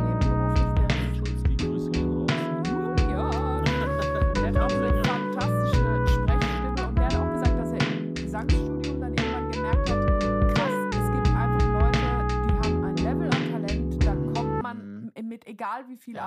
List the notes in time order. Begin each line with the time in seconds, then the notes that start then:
Already playing: A#1 G3 D4 D#4 F#4 A4 B4 D5
0.20 B1 B2 F#3 A3 C#4, kick, closed hi-hat
0.24 D#4 G#4
0.56 kick, closed hi-hat
0.77 kick
0.90 snare, closed hi-hat
1.25 closed hi-hat
1.45 kick
1.58 E2 E3 B3 D4 F#4, closed hi-hat
1.63 G#4
1.81 muted upright bass stroke
1.91 D2 E3 B3 D4 F#4, closed hi-hat
1.97 B4
2.28 E4, snare, closed hi-hat
2.63 C#2 F#4, closed hi-hat
2.94 D3 D4 E4 F#4, kick, closed hi-hat
2.99 D2 B4
3.18 A4
3.32 closed hi-hat
3.66 B4, snare, closed hi-hat
3.87 C#5
4.02 closed hi-hat
4.22 kick
4.33 G1 G3 D4 F#4 A4 B4, closed hi-hat
4.38 B4
4.55 C#5, kick
4.67 G3 D4 F#4, closed hi-hat
4.71 A1 A4 B4
4.90 kick
5.03 B4, snare, closed hi-hat
5.35 C#5 D5
5.40 A#1, closed hi-hat
5.71 B1 B2 F#3 A3 C#4 D#4 B4, kick, closed hi-hat
5.76 G#4
6.07 kick, closed hi-hat
6.28 G#4, kick
6.42 snare, closed hi-hat
6.76 F#4, closed hi-hat
6.96 E4, kick
7.07 E3 B3 D4 F#4, closed hi-hat
7.12 E2 G#4
7.33 muted upright bass stroke
7.43 D2 E3 B3 D4 F#4, kick, closed hi-hat
7.48 B4
7.80 snare, closed hi-hat
8.16 C#2, closed hi-hat
8.48 D2 D3 D4 E4 F#4, kick, closed hi-hat
8.53 B4
8.84 closed hi-hat
9.18 A4, snare, closed hi-hat
9.53 B4, closed hi-hat
9.73 C#5, kick
9.85 G1 G3 D4 F#4 A4, closed hi-hat
9.90 B4 D5
10.08 kick
10.20 A1 G3 D4 F#4 A4, closed hi-hat
10.25 B4
10.42 kick
10.56 B4, snare, closed hi-hat
10.92 A#1 G#4, closed hi-hat
11.23 B1 B2 F#3 A3 C#4, kick, closed hi-hat
11.28 D#4 G#4
11.59 kick, closed hi-hat
11.80 kick
11.94 snare, closed hi-hat
12.29 closed hi-hat
12.49 kick
12.61 E3 B3 D4, closed hi-hat
12.65 E2 F#4 G#4
12.85 muted upright bass stroke
12.95 D2 E3 B3 D4 F#4, closed hi-hat
13.00 B4
13.32 snare, closed hi-hat
13.68 C#2, closed hi-hat
13.99 D2 D3 D4 E4 F#4, kick, closed hi-hat
14.04 B4
14.35 A4, closed hi-hat